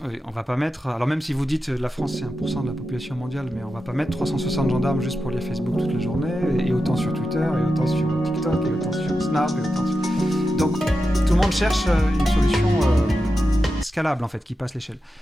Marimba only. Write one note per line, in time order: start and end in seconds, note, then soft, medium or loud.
6.43 6.58 F#3 medium
6.70 6.97 F#4 medium
6.98 7.13 D#4 medium
7.14 7.40 A#3 medium
7.42 7.53 F#3 medium
7.54 7.69 D#4 medium
7.81 7.96 A#3 medium
8.09 8.24 D#4 medium
8.25 8.51 A#3 medium
8.53 8.63 D#4 medium
8.65 8.80 F#3 medium
8.93 9.19 F#4 medium
9.21 9.35 D#4 medium
9.36 9.62 A#3 medium
9.64 9.75 F#3 medium
9.76 9.91 D#4 medium
10.04 10.19 A#3 medium
10.31 10.46 D#4 medium
10.47 10.73 A#3 medium
10.75 10.86 D#4 medium
10.87 11.02 F#3 medium
11.15 11.41 D#4 medium
11.43 11.58 C#4 medium
11.58 11.84 G#3 medium
11.86 11.98 F#3 medium
11.98 12.13 C#4 medium
12.26 12.41 G#3 medium
12.54 12.69 C#4 medium
12.69 12.96 G#3 medium
12.97 13.08 C#4 medium
13.09 13.24 F#3 medium
13.37 13.64 D#4 medium
13.64 13.80 C#4 medium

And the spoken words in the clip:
Oui, on va pas mettre. Alors même si vous dites euh, la France c'est 1% de la population mondiale, mais on va pas mettre 360 gendarmes juste pour lire Facebook toute la journée, et, et autant sur Twitter, et autant sur euh, TikTok, et autant sur Snap, et autant sur. Donc tout le monde cherche une solution euh, scalable en fait, qui passe l'échelle.